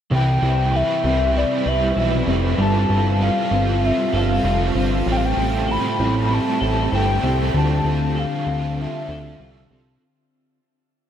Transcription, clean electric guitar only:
0.11 C3
0.43 E4
0.74 B4
1.05 C4
1.35 E4
1.66 B4
1.97 E4
2.27 C4
2.58 G3
2.90 F4
3.21 A4
3.51 C4
3.82 F4
4.13 A4
4.45 F4
4.75 C4
5.06 A2
5.37 E4
5.68 A4
5.99 C4
6.30 E4
6.61 A4
6.92 E4
7.23 C4
7.54 D3
7.85 F4
8.15 A4
8.47 C4
8.78 F4
9.09 A4
9.40 F4
9.71 C4

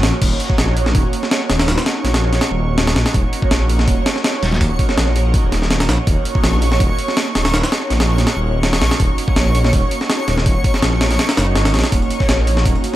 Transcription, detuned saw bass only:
0.04 A#1
0.22 D#1
0.58 A#1
0.95 D#1
1.50 D#1
1.68 D#1
2.04 A#1
2.51 D#1
2.96 A#1
3.14 D#1
3.51 A#1
3.88 D#1
4.42 D#1
4.61 D#1
4.98 A#1
5.44 D#1
5.89 A#1
6.07 D#1
6.44 A#1
6.80 D#1
7.35 D#1
7.54 D#1
7.90 A#1
8.37 D#1
8.82 A#1
9.00 D#1
9.36 A#1
9.73 D#1
10.28 D#1
10.46 D#1
10.83 A#1
11.38 F#1
11.56 G#1
11.74 A#1
11.92 D#1
12.29 A#1
12.66 D#1

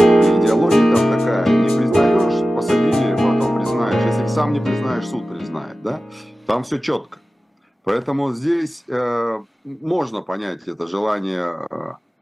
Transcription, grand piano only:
Already playing: F4 G#4
0.00 A#4 D#5 G5
1.90 F4 G#4 A#4
1.95 D#5 F5
2.67 D#5
2.92 G5
3.18 G#5
3.41 A#5
3.65 F4 G#4 A#4 D#5 G5 C6
3.87 D#4 A#4 C5
3.92 C#5 G#5
5.87 D#4 A#4 C5
5.91 C#5 G#5
7.13 F5
7.38 G#5

